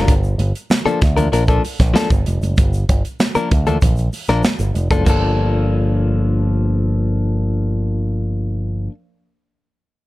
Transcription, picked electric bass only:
0, 0, Header, 1, 3, 480
1, 0, Start_track
1, 0, Key_signature, -2, "minor"
1, 0, Tempo, 621118
1, 63, Time_signature, 4, 2, 24, 8
1, 7780, End_track
2, 0, Start_track
2, 0, Title_t, "Picked electric bass"
2, 0, Program_c, 0, 34
2, 66, Note_on_c, 0, 31, 107
2, 262, Note_off_c, 0, 31, 0
2, 295, Note_on_c, 0, 31, 97
2, 397, Note_off_c, 0, 31, 0
2, 789, Note_on_c, 0, 38, 78
2, 985, Note_off_c, 0, 38, 0
2, 1024, Note_on_c, 0, 34, 94
2, 1222, Note_off_c, 0, 34, 0
2, 1388, Note_on_c, 0, 34, 95
2, 1486, Note_off_c, 0, 34, 0
2, 1628, Note_on_c, 0, 31, 97
2, 1727, Note_off_c, 0, 31, 0
2, 1749, Note_on_c, 0, 29, 93
2, 1847, Note_off_c, 0, 29, 0
2, 1864, Note_on_c, 0, 30, 87
2, 1964, Note_off_c, 0, 30, 0
2, 1994, Note_on_c, 0, 31, 93
2, 2189, Note_off_c, 0, 31, 0
2, 2233, Note_on_c, 0, 31, 94
2, 2330, Note_off_c, 0, 31, 0
2, 2718, Note_on_c, 0, 38, 91
2, 2911, Note_off_c, 0, 38, 0
2, 2955, Note_on_c, 0, 34, 86
2, 3150, Note_off_c, 0, 34, 0
2, 3313, Note_on_c, 0, 34, 89
2, 3410, Note_off_c, 0, 34, 0
2, 3550, Note_on_c, 0, 31, 82
2, 3648, Note_off_c, 0, 31, 0
2, 3667, Note_on_c, 0, 29, 84
2, 3766, Note_off_c, 0, 29, 0
2, 3792, Note_on_c, 0, 30, 85
2, 3890, Note_off_c, 0, 30, 0
2, 3914, Note_on_c, 0, 31, 99
2, 6855, Note_off_c, 0, 31, 0
2, 7780, End_track
3, 0, Start_track
3, 0, Title_t, "Muted picked electric bass strokes"
3, 665, Note_on_c, 9, 29, 49
3, 742, Note_off_c, 9, 29, 0
3, 2597, Note_on_c, 9, 29, 48
3, 2674, Note_off_c, 9, 29, 0
3, 7780, End_track
0, 0, End_of_file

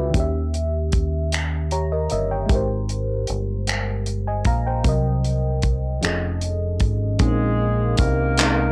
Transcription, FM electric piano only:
0, 0, Header, 1, 2, 480
1, 0, Start_track
1, 0, Tempo, 784314
1, 88, Time_signature, 6, 3, 24, 8
1, 5336, End_track
2, 0, Start_track
2, 0, Title_t, "FM electric piano"
2, 0, Program_c, 0, 5
2, 0, Control_c, 0, 64, 127
2, 0, Note_on_c, 0, 64, 55
2, 0, Note_on_c, 0, 66, 44
2, 0, Note_on_c, 0, 69, 53
2, 0, Note_on_c, 0, 71, 52
2, 0, Note_on_c, 0, 74, 64
2, 0, Note_on_c, 0, 76, 60
2, 0, Note_on_c, 0, 79, 52
2, 63, Note_off_c, 0, 64, 0
2, 64, Note_on_c, 0, 51, 63
2, 83, Note_on_c, 0, 61, 57
2, 95, Control_c, 0, 64, 0
2, 96, Note_off_c, 0, 69, 0
2, 97, Note_off_c, 0, 76, 0
2, 99, Note_off_c, 0, 79, 0
2, 101, Note_off_c, 0, 74, 0
2, 101, Note_on_c, 0, 67, 58
2, 121, Note_on_c, 0, 76, 74
2, 199, Note_off_c, 0, 71, 0
2, 200, Note_off_c, 0, 66, 0
2, 203, Control_c, 0, 64, 127
2, 1035, Note_off_c, 0, 67, 0
2, 1045, Note_off_c, 0, 76, 0
2, 1053, Note_on_c, 0, 73, 55
2, 1054, Note_on_c, 0, 82, 62
2, 1056, Note_on_c, 0, 67, 45
2, 1164, Note_off_c, 0, 73, 0
2, 1166, Note_off_c, 0, 67, 0
2, 1175, Note_on_c, 0, 75, 60
2, 1180, Note_on_c, 0, 70, 52
2, 1274, Note_off_c, 0, 82, 0
2, 1285, Note_off_c, 0, 75, 0
2, 1288, Note_off_c, 0, 70, 0
2, 1295, Note_on_c, 0, 75, 64
2, 1295, Note_on_c, 0, 76, 58
2, 1298, Note_on_c, 0, 70, 56
2, 1405, Note_off_c, 0, 76, 0
2, 1407, Note_off_c, 0, 70, 0
2, 1415, Note_on_c, 0, 79, 57
2, 1419, Note_on_c, 0, 73, 45
2, 1491, Note_off_c, 0, 51, 0
2, 1501, Note_off_c, 0, 61, 0
2, 1506, Note_on_c, 0, 56, 61
2, 1514, Note_off_c, 0, 75, 0
2, 1524, Note_on_c, 0, 67, 58
2, 1536, Control_c, 0, 64, 0
2, 1542, Note_on_c, 0, 70, 58
2, 1561, Note_on_c, 0, 72, 70
2, 1639, Note_off_c, 0, 79, 0
2, 1641, Note_off_c, 0, 73, 0
2, 1655, Control_c, 0, 64, 127
2, 2486, Note_off_c, 0, 72, 0
2, 2616, Note_on_c, 0, 80, 52
2, 2619, Note_on_c, 0, 75, 45
2, 2726, Note_off_c, 0, 80, 0
2, 2727, Note_off_c, 0, 75, 0
2, 2733, Note_on_c, 0, 82, 63
2, 2737, Note_on_c, 0, 77, 54
2, 2844, Note_off_c, 0, 82, 0
2, 2846, Note_off_c, 0, 77, 0
2, 2855, Note_on_c, 0, 79, 57
2, 2860, Note_on_c, 0, 72, 45
2, 2932, Note_off_c, 0, 56, 0
2, 2941, Note_off_c, 0, 67, 0
2, 2950, Note_off_c, 0, 70, 0
2, 2962, Note_on_c, 0, 48, 61
2, 2971, Note_on_c, 0, 54, 58
2, 2977, Control_c, 0, 64, 0
2, 2980, Note_on_c, 0, 70, 58
2, 2991, Note_on_c, 0, 75, 69
2, 3075, Control_c, 0, 64, 127
2, 3080, Note_off_c, 0, 79, 0
2, 3082, Note_off_c, 0, 72, 0
2, 3681, Note_on_c, 0, 53, 63
2, 3685, Note_off_c, 0, 48, 0
2, 3688, Note_on_c, 0, 61, 56
2, 3689, Note_off_c, 0, 54, 0
2, 3693, Note_on_c, 0, 68, 54
2, 3694, Note_off_c, 0, 70, 0
2, 3694, Control_c, 0, 64, 0
2, 3699, Note_off_c, 0, 75, 0
2, 3700, Note_on_c, 0, 69, 55
2, 3708, Note_on_c, 0, 75, 62
2, 3809, Control_c, 0, 64, 127
2, 4404, Note_off_c, 0, 53, 0
2, 4406, Note_off_c, 0, 61, 0
2, 4409, Note_on_c, 0, 56, 56
2, 4410, Note_off_c, 0, 68, 0
2, 4413, Note_on_c, 0, 60, 52
2, 4413, Note_on_c, 0, 61, 50
2, 4414, Note_off_c, 0, 69, 0
2, 4415, Control_c, 0, 64, 0
2, 4416, Note_on_c, 0, 63, 55
2, 4418, Note_off_c, 0, 75, 0
2, 4507, Control_c, 0, 64, 127
2, 5129, Note_off_c, 0, 56, 0
2, 5131, Note_off_c, 0, 60, 0
2, 5134, Note_off_c, 0, 61, 0
2, 5134, Note_off_c, 0, 63, 0
2, 5137, Note_on_c, 0, 56, 46
2, 5139, Note_on_c, 0, 60, 45
2, 5141, Note_on_c, 0, 61, 42
2, 5141, Note_on_c, 0, 63, 52
2, 5336, Note_off_c, 0, 56, 0
2, 5336, Note_off_c, 0, 60, 0
2, 5336, Note_off_c, 0, 61, 0
2, 5336, Note_off_c, 0, 63, 0
2, 5336, End_track
0, 0, End_of_file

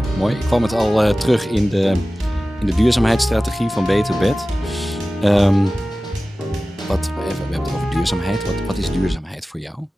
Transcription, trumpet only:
0, 0, Header, 1, 2, 480
1, 0, Start_track
1, 0, Tempo, 381922
1, 52, Time_signature, 3, 2, 24, 8
1, 11545, End_track
2, 0, Start_track
2, 0, Title_t, "Trumpet"
2, 0, Program_c, 0, 56
2, 0, Note_on_c, 0, 63, 90
2, 890, Note_on_c, 0, 67, 88
2, 909, Note_off_c, 0, 63, 0
2, 1066, Note_on_c, 0, 68, 82
2, 1085, Note_off_c, 0, 67, 0
2, 1375, Note_on_c, 0, 70, 80
2, 1394, Note_off_c, 0, 68, 0
2, 1996, Note_off_c, 0, 70, 0
2, 2789, Note_on_c, 0, 63, 80
2, 3424, Note_on_c, 0, 65, 81
2, 3443, Note_off_c, 0, 63, 0
2, 3735, Note_off_c, 0, 65, 0
2, 3743, Note_on_c, 0, 67, 81
2, 3882, Note_off_c, 0, 67, 0
2, 3889, Note_on_c, 0, 68, 78
2, 4202, Note_on_c, 0, 65, 88
2, 4221, Note_off_c, 0, 68, 0
2, 5652, Note_on_c, 0, 63, 78
2, 5671, Note_off_c, 0, 65, 0
2, 6634, Note_on_c, 0, 67, 89
2, 6652, Note_off_c, 0, 63, 0
2, 6780, Note_on_c, 0, 68, 87
2, 6799, Note_off_c, 0, 67, 0
2, 7093, Note_on_c, 0, 70, 90
2, 7112, Note_off_c, 0, 68, 0
2, 7736, Note_off_c, 0, 70, 0
2, 8547, Note_on_c, 0, 63, 82
2, 9447, Note_off_c, 0, 63, 0
2, 9518, Note_on_c, 0, 65, 78
2, 9671, Note_on_c, 0, 68, 90
2, 9690, Note_off_c, 0, 65, 0
2, 9978, Note_off_c, 0, 68, 0
2, 9990, Note_on_c, 0, 68, 91
2, 10059, Note_off_c, 0, 68, 0
2, 10169, Note_on_c, 0, 70, 100
2, 11059, Note_off_c, 0, 70, 0
2, 11545, End_track
0, 0, End_of_file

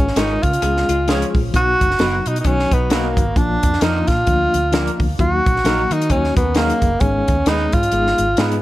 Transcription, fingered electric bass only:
0, 0, Header, 1, 2, 480
1, 0, Start_track
1, 0, Key_signature, -6, "minor"
1, 0, Tempo, 456274
1, 1618, Time_signature, 4, 2, 24, 8
1, 9067, End_track
2, 0, Start_track
2, 0, Title_t, "Fingered electric bass"
2, 0, Program_c, 0, 33
2, 0, Note_on_c, 0, 32, 83
2, 124, Note_off_c, 0, 32, 0
2, 171, Note_on_c, 0, 32, 81
2, 380, Note_off_c, 0, 32, 0
2, 455, Note_on_c, 0, 49, 93
2, 602, Note_off_c, 0, 49, 0
2, 657, Note_on_c, 0, 37, 83
2, 864, Note_off_c, 0, 37, 0
2, 933, Note_on_c, 0, 37, 79
2, 1288, Note_off_c, 0, 37, 0
2, 1416, Note_on_c, 0, 34, 82
2, 1563, Note_off_c, 0, 34, 0
2, 1615, Note_on_c, 0, 35, 106
2, 1823, Note_off_c, 0, 35, 0
2, 1905, Note_on_c, 0, 30, 81
2, 2049, Note_off_c, 0, 30, 0
2, 2098, Note_on_c, 0, 30, 93
2, 2305, Note_off_c, 0, 30, 0
2, 2380, Note_on_c, 0, 47, 96
2, 2526, Note_off_c, 0, 47, 0
2, 2572, Note_on_c, 0, 35, 74
2, 2781, Note_off_c, 0, 35, 0
2, 2853, Note_on_c, 0, 35, 82
2, 3331, Note_on_c, 0, 32, 83
2, 3347, Note_off_c, 0, 35, 0
2, 3481, Note_off_c, 0, 32, 0
2, 3533, Note_on_c, 0, 34, 98
2, 3742, Note_off_c, 0, 34, 0
2, 3820, Note_on_c, 0, 41, 88
2, 3966, Note_off_c, 0, 41, 0
2, 4014, Note_on_c, 0, 41, 82
2, 4223, Note_off_c, 0, 41, 0
2, 4294, Note_on_c, 0, 46, 89
2, 4442, Note_off_c, 0, 46, 0
2, 4490, Note_on_c, 0, 38, 85
2, 4701, Note_off_c, 0, 38, 0
2, 4776, Note_on_c, 0, 38, 86
2, 5131, Note_off_c, 0, 38, 0
2, 5254, Note_on_c, 0, 38, 78
2, 5403, Note_off_c, 0, 38, 0
2, 5460, Note_on_c, 0, 39, 99
2, 5667, Note_off_c, 0, 39, 0
2, 5748, Note_on_c, 0, 34, 88
2, 5892, Note_off_c, 0, 34, 0
2, 5936, Note_on_c, 0, 34, 78
2, 6144, Note_off_c, 0, 34, 0
2, 6212, Note_on_c, 0, 51, 98
2, 6415, Note_on_c, 0, 39, 94
2, 6430, Note_off_c, 0, 51, 0
2, 6623, Note_off_c, 0, 39, 0
2, 6696, Note_on_c, 0, 39, 89
2, 7051, Note_off_c, 0, 39, 0
2, 7172, Note_on_c, 0, 30, 80
2, 7321, Note_off_c, 0, 30, 0
2, 7372, Note_on_c, 0, 32, 94
2, 7582, Note_off_c, 0, 32, 0
2, 7661, Note_on_c, 0, 39, 94
2, 7807, Note_off_c, 0, 39, 0
2, 7851, Note_on_c, 0, 39, 78
2, 8061, Note_off_c, 0, 39, 0
2, 8132, Note_on_c, 0, 44, 99
2, 8282, Note_off_c, 0, 44, 0
2, 8331, Note_on_c, 0, 32, 78
2, 8541, Note_off_c, 0, 32, 0
2, 8614, Note_on_c, 0, 32, 83
2, 8763, Note_off_c, 0, 32, 0
2, 8812, Note_on_c, 0, 44, 93
2, 9022, Note_off_c, 0, 44, 0
2, 9067, End_track
0, 0, End_of_file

